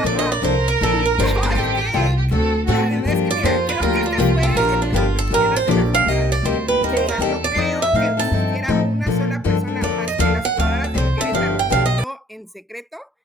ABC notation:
X:1
M:4/4
L:1/16
Q:"Swing" 1/4=160
K:Gm
V:1 name="Steel-string acoustic guitar"
(3d2 e2 d2 c2 B2 A2 B2 c2 c2- | c2 z12 z2 | z2 d2 c2 =B2 _B2 D2 F2 A2 | B2 D2 F2 A2 B2 c2 d2 f2 |
e2 d2 c2 =B2 (3_B2 c2 B2 A2 d2 | e2 =e2 f2 a8- a z | z8 d2 e2 f2 ^f2 | f2 A2 c2 =e2 f2 g2 (3f2 _e2 d2 |]
V:2 name="Violin"
B16 | G4 F2 G2 A4 ^F2 D2 | F16- | F12- F2 z2 |
z16 | z16 | z16 | z16 |]
V:3 name="Steel-string acoustic guitar"
[D,F,B,DA]2 z2 [D,F,B,DA] z3 [D,F,B,DA]2 z2 [D,F,B,DA] z [B,DA]2 | [E,G,CGA]2 z2 [E,G,CGA] z3 [D,A,C^FA]2 z2 [D,A,CFA] z [CFA]2 | [D,F,B,DG]2 z2 [D,F,B,DG] z3 [D,F,B,DG]2 z2 [D,F,B,DG] z [B,DG]2 | [D,F,B,DG]2 z2 [D,F,B,DG] z3 [D,F,B,DG]2 z2 [D,F,B,DG] z [B,DG]2 |
[C,G,B,EG]2 z2 [C,G,B,EG] z [B,EG]2 [C,G,B,EG]2 z2 [C,G,B,EG] z3 | [F,CEA]2 z2 [F,CEA] z [CEA]2 [F,CEA]2 z2 [F,CEA] z3 | [D,F,B,DA]2 z2 [D,F,B,DA] z [B,DA]2 [D,F,B,DA]2 z2 [D,F,B,DA] z3 | [D,F,CDA]2 z2 [D,F,CDA] z [CDA]2 [D,F,=B,DG]2 z2 [D,F,B,DG] z3 |]
V:4 name="Upright bass" clef=bass
B,,,4 C,,4 B,,,4 G,,,4 | A,,,4 C,,4 D,,4 A,,4 | G,,4 F,,4 D,,4 C,,4 | B,,,4 G,,,4 A,,,4 B,,,4 |
C,,4 D,,4 E,,4 =E,,4 | F,,4 A,,4 G,,4 A,,4 | B,,4 G,,4 F,,4 E,,2 z2 | D,,4 C,,2 z2 G,,,4 =B,,,4 |]